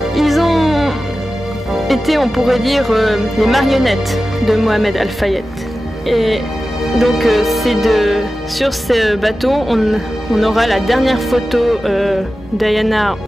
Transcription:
Already playing: double bass section G1, sub bass A#1, cello section G2, trombone section F3 G3, french horn section A#3 D4, viola section A#4, violin section D5 F5
0.78 taiko
1.66 double bass section G1, sub bass A#1, cello section G2, trombone section F3 G3, french horn section A#3 D4, viola section A#4, violin section D5 F5, taiko
2.33 taiko low
3.42 trombone section F3 G3, french horn section A#3 D4, harp C7, taiko
4.31 taiko
5.19 sub bass A#1, cello section D#2, double bass section D#2, trombone section D#3 G3, french horn section A#3 D#4, viola section A#4, violin section D#5 G5, taiko
5.85 taiko low
6.08 harp C7
6.95 taiko
7.83 harp A#5 A#6, taiko
8.70 sub bass A#1, double bass section D#2, cello section D#2, trombone section D#3 G3, french horn section A#3 D#4, viola section A#4, violin section D#5 G5, taiko
9.38 taiko low
10.48 taiko
10.92 harp G6
11.37 taiko
12.24 double bass section F#1, sub bass A#1, cello section F#2, trombone section C#3 G#3, french horn section A#3 F#4, viola section A#4, violin section C#5 G#5, taiko

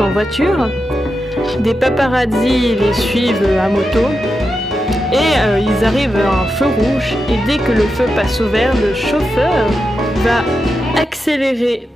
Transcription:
Already playing: electric slide guitar A#4
0.10 fingered electric bass D2, clean electric guitar E2 C#3
0.40 fingered electric bass D2, clean electric guitar E2 C#3, upright piano D4 F#4 G#4 C#5
0.57 fingered electric bass C#2, clean electric guitar E2 B2, electric slide guitar B4
0.89 fingered electric bass C#2, upright piano D4 F#4 G#4 C#5
1.05 fingered electric bass G#1, clean electric guitar E2 C#3
1.37 fingered electric bass G#1, clean electric guitar E2 C#3, upright piano D4 F#4 G#4 B4
1.53 fingered electric bass E1, clean electric guitar E2 B2
1.85 fingered electric bass E1, upright piano D4 F#4 G#4 E5
2.01 fingered electric bass A1, clean electric guitar E2 C#3
2.32 clean electric guitar E2 C#3, upright piano D4 F#4 G#4 D5, electric slide guitar B4
2.49 fingered electric bass B1, clean electric guitar B2 F#3, kick, snare, ride
2.79 fingered electric bass B1, upright piano D#4 G#4 A4 C#5, electric slide guitar B4, snare, ride
2.96 fingered electric bass F#2, clean electric guitar B2 G#3, kick, snare, ride
3.27 clean electric guitar B2 G#3, upright piano D#4 G#4 A4 C#5, electric slide guitar D5, snare, ride
3.44 fingered electric bass F#2, clean electric guitar B2 F#3, electric slide guitar D#5, kick, ride
3.75 fingered electric bass F#2, upright piano D#4 G#4 A4 C#5, electric slide guitar D#5, snare, ride
3.92 fingered electric bass A2, clean electric guitar B2 G#3, kick, snare, ride
4.23 fingered electric bass A2, clean electric guitar B2 G#3, upright piano D#4 G#4 A4 B4, snare, ride
4.40 fingered electric bass G#2, clean electric guitar B2 F#3, electric slide guitar F#5, kick, ride
4.70 fingered electric bass G#2, upright piano D#4 G#4 A4 C#5, snare, ride
4.88 fingered electric bass D#2, clean electric guitar B2 G#3, kick, snare, ride
5.19 fingered electric bass D#2, clean electric guitar B2 G#3, upright piano D#4 G#4 A4 D#5, snare, ride
5.36 fingered electric bass B1, clean electric guitar B2 F#3, kick, ride
5.66 fingered electric bass B1, upright piano D#4 G#4 A4 C#5, snare, ride
5.84 fingered electric bass B1, clean electric guitar B2 G#3, kick, snare, ride
6.14 clean electric guitar B2 G#3, upright piano D#4 G#4 A4 B4, snare, ride
6.19 electric slide guitar E5
6.32 fingered electric bass E1, clean electric guitar E2 B2, kick, snare, ride
6.61 fingered electric bass E1, upright piano D4 F#4 G#4 C#5, snare, ride
6.79 fingered electric bass B1, clean electric guitar E2 C#3, kick, snare, ride
6.84 electric slide guitar D#5
7.11 clean electric guitar E2 C#3, upright piano D4 F#4 G#4 E5, electric slide guitar D5, snare, ride
7.28 fingered electric bass B1, clean electric guitar E2 B2, electric slide guitar A#4, kick, snare, ride
7.58 fingered electric bass B1, upright piano D4 F#4 G#4 C#5, snare, ride
7.76 clean electric guitar E2 C#3, kick, snare, ride
8.06 fingered electric bass D2, clean electric guitar E2 C#3, upright piano D4 F#4 G#4 E5, electric slide guitar G#4, snare, ride
8.20 clean electric guitar E2, electric slide guitar A#4
8.24 fingered electric bass C#2, clean electric guitar B2, electric slide guitar B4, kick, ride
8.55 fingered electric bass C#2, upright piano D4 F#4 G#4 C#5, snare, ride
8.72 fingered electric bass G#1, clean electric guitar E2 C#3, kick, snare, ride
9.03 fingered electric bass G#1, clean electric guitar E2 C#3, upright piano D4 F#4 G#4 D5, electric slide guitar A#4, snare, ride
9.20 fingered electric bass B1, clean electric guitar B2 F#3, electric slide guitar A4, kick, ride
9.50 fingered electric bass B1, upright piano D#4 G#4 A4 C#5, snare, ride
9.67 fingered electric bass B1, clean electric guitar B2 G#3, kick, snare, ride
9.73 electric slide guitar G#4
9.98 clean electric guitar B2 G#3, upright piano D#4 G#4 A4 C#5, snare, ride
10.15 fingered electric bass E1, clean electric guitar E2 B2, electric slide guitar G4, kick, snare, crash
10.34 electric slide guitar E4
10.46 fingered electric bass E1, upright piano D4 F#4 G#4 C#5, snare, closed hi-hat
10.63 fingered electric bass B1, clean electric guitar E2 C#3, kick, snare, closed hi-hat
10.83 electric slide guitar E4
10.94 clean electric guitar E2 C#3, upright piano D4 F#4 G#4 C#5, snare, closed hi-hat

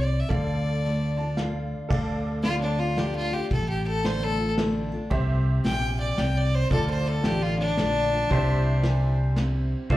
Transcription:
Already playing: fingered electric bass C2, steel-string acoustic guitar C3, honky-tonk piano G4 C5 E5, fiddle D5
0.20 fiddle E5
0.29 fingered electric bass D2, steel-string acoustic guitar D3, honky-tonk piano A4 D5 F5, fiddle D5, kick, closed hi-hat
0.85 steel-string acoustic guitar D3 A3 D4 F4, closed hi-hat
1.17 steel-string acoustic guitar D4 F4, honky-tonk piano A5
1.37 steel-string acoustic guitar D3 A3 D4 F4, honky-tonk piano F5, snare, closed hi-hat
1.89 fingered electric bass D2, steel-string acoustic guitar D3, honky-tonk piano A4 D5 F5, kick, crash
2.43 steel-string acoustic guitar D3 A3 D4, fiddle F4, snare, ride
2.47 steel-string acoustic guitar F4
2.61 fiddle D4
2.79 steel-string acoustic guitar D4 F4, fiddle F4
2.97 steel-string acoustic guitar D3 A3 D4 F4, fiddle G4, snare, ride
3.16 fiddle F4
3.31 steel-string acoustic guitar D4 F4, fiddle G4
3.51 fingered electric bass A1, steel-string acoustic guitar A2, fiddle A4, kick, ride
3.69 fiddle G4
3.85 fiddle A4, ride
4.03 steel-string acoustic guitar D3 A3 D4 F4, fiddle C5, snare, ride
4.23 fiddle A4
4.38 steel-string acoustic guitar D4 F4
4.58 steel-string acoustic guitar D3 A3 D4 F4, snare, ride
4.92 steel-string acoustic guitar D4 F4
5.10 fingered electric bass C2, steel-string acoustic guitar C3, honky-tonk piano G4 C5 E5, kick, ride
5.65 fingered electric bass A#1, steel-string acoustic guitar A#2, fiddle G5, snare, ride
6.00 fiddle D5
6.18 fingered electric bass C2, steel-string acoustic guitar C3, fiddle G5, snare, ride
6.37 fiddle D5
6.55 fiddle C5
6.71 fingered electric bass D2, steel-string acoustic guitar D3, honky-tonk piano F4 A4 D5, fiddle A4, kick, ride
6.90 fiddle C5
7.05 fiddle A4, ride
7.24 fingered electric bass A1, steel-string acoustic guitar D3 A3 D4 F4, fiddle G4, snare, ride
7.42 fiddle F4
7.59 fiddle D4
7.77 fingered electric bass A#1, steel-string acoustic guitar D3 A3 D4 F4, snare, ride
8.13 steel-string acoustic guitar D4 F4
8.30 fingered electric bass C2, steel-string acoustic guitar C3, honky-tonk piano E4 G4 C5, pedal steel guitar C5 E5, kick, ride
8.83 steel-string acoustic guitar A#2, snare, ride
9.36 steel-string acoustic guitar C3, snare, ride
9.89 fingered electric bass D2, steel-string acoustic guitar D3, honky-tonk piano F4 A4 D5, pedal steel guitar C5 E5, kick, ride

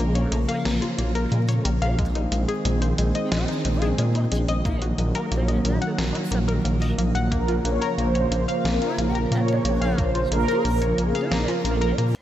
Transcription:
Already playing: analog synth pad C#3 F3 A#3
0.00 detuned saw bass A#1, synth arpeggio sound A#3
0.15 synth arpeggio sound C#5, closed hi-hat
0.32 detuned saw bass A#1, synth arpeggio sound A#3, closed hi-hat
0.49 synth arpeggio sound F5, closed hi-hat
0.65 detuned saw bass A#1, synth arpeggio sound A#3, snare, closed hi-hat
0.82 synth arpeggio sound F4, closed hi-hat
0.98 detuned saw bass A#1, synth arpeggio sound A#3, closed hi-hat
1.15 synth arpeggio sound A#4, closed hi-hat
1.32 detuned saw bass A#2, synth arpeggio sound A#3, closed hi-hat
1.49 synth arpeggio sound C#5, closed hi-hat
1.65 detuned saw bass A#1, synth arpeggio sound A#3, closed hi-hat
1.82 detuned saw bass A#1, synth arpeggio sound F5, closed hi-hat
1.98 detuned saw bass A#1, analog synth pad D#3 G#3 C4, synth arpeggio sound G#3, kick, closed hi-hat
2.15 synth arpeggio sound D#4, closed hi-hat
2.32 detuned saw bass A#1, synth arpeggio sound G#3, closed hi-hat
2.48 synth arpeggio sound G#4, closed hi-hat
2.65 detuned saw bass A#1, synth arpeggio sound G#3, closed hi-hat
2.82 synth arpeggio sound C5, closed hi-hat
2.98 detuned saw bass A#1, synth arpeggio sound G#3, closed hi-hat
3.15 synth arpeggio sound D#5, closed hi-hat
3.32 detuned saw bass A#1, synth arpeggio sound G#3, snare, closed hi-hat
3.48 synth arpeggio sound D#4, closed hi-hat
3.65 detuned saw bass A#1, synth arpeggio sound G#3, closed hi-hat
3.82 synth arpeggio sound G#4, closed hi-hat
3.98 detuned saw bass A#2, synth arpeggio sound G#3, closed hi-hat
4.15 synth arpeggio sound C5, closed hi-hat
4.32 detuned saw bass A#1, synth arpeggio sound G#3, closed hi-hat
4.48 detuned saw bass A#1, synth arpeggio sound D#5, closed hi-hat
4.65 detuned saw bass A#1, analog synth pad D#3 F#3 A#3, synth arpeggio sound A#3, kick, closed hi-hat
4.82 synth arpeggio sound F#4, closed hi-hat
4.98 detuned saw bass A#1, synth arpeggio sound A#3, closed hi-hat
5.15 synth arpeggio sound A#4, closed hi-hat
5.31 detuned saw bass A#1, synth arpeggio sound A#3, closed hi-hat
5.48 synth arpeggio sound D#5, closed hi-hat
5.65 detuned saw bass A#1, synth arpeggio sound A#3, closed hi-hat
5.82 synth arpeggio sound F#5, closed hi-hat
5.98 detuned saw bass A#1, synth arpeggio sound A#3, snare, closed hi-hat
6.15 synth arpeggio sound F#4, closed hi-hat
6.31 detuned saw bass A#1, synth arpeggio sound A#3, closed hi-hat
6.48 synth arpeggio sound A#4, closed hi-hat
6.65 detuned saw bass A#1, synth arpeggio sound A#3, closed hi-hat
6.82 synth arpeggio sound D#5, closed hi-hat
6.98 detuned saw bass A#1, synth arpeggio sound A#3, closed hi-hat
7.15 detuned saw bass A#1, synth arpeggio sound F#5, closed hi-hat
7.32 detuned saw bass A#1, analog synth pad C#3 F3, synth arpeggio sound A#3, analog polysynth A#4, kick, closed hi-hat
7.48 synth arpeggio sound F4, closed hi-hat
7.65 detuned saw bass A#1, synth arpeggio sound A#3, analog polysynth C#5, closed hi-hat
7.82 synth arpeggio sound A#4, closed hi-hat
7.98 detuned saw bass A#1, synth arpeggio sound A#3, analog polysynth C5, closed hi-hat
8.15 synth arpeggio sound C#5, closed hi-hat
8.31 detuned saw bass A#1, synth arpeggio sound A#3, closed hi-hat
8.48 synth arpeggio sound F5, closed hi-hat
8.65 detuned saw bass A#1, synth arpeggio sound A#3, analog polysynth A#4, snare, closed hi-hat
8.82 synth arpeggio sound F4, closed hi-hat
8.98 detuned saw bass A#1, synth arpeggio sound A#3, closed hi-hat
9.15 synth arpeggio sound A#4, closed hi-hat
9.31 detuned saw bass A#2, synth arpeggio sound A#3, analog polysynth C#5, closed hi-hat
9.48 synth arpeggio sound C#5, closed hi-hat
9.65 detuned saw bass A#1, synth arpeggio sound A#3, closed hi-hat
9.81 detuned saw bass A#1, synth arpeggio sound F5, closed hi-hat
9.98 detuned saw bass A#1, synth arpeggio sound A#3, analog polysynth C5, kick, closed hi-hat
10.15 synth arpeggio sound F4, closed hi-hat
10.31 detuned saw bass A#1, synth arpeggio sound A#3, analog polysynth A#4, closed hi-hat
10.48 synth arpeggio sound A#4, closed hi-hat
10.65 detuned saw bass A#1, synth arpeggio sound A#3, closed hi-hat
10.82 synth arpeggio sound C#5, closed hi-hat
10.98 detuned saw bass A#1, synth arpeggio sound A#3, analog polysynth G#4, closed hi-hat
11.15 synth arpeggio sound F5, closed hi-hat
11.31 detuned saw bass A#1, synth arpeggio sound A#3, analog polysynth A#4, snare, closed hi-hat
11.48 synth arpeggio sound F4, closed hi-hat
11.65 detuned saw bass A#1, synth arpeggio sound A#3, closed hi-hat
11.81 synth arpeggio sound A#4, closed hi-hat
11.98 detuned saw bass A#2, synth arpeggio sound A#3, closed hi-hat

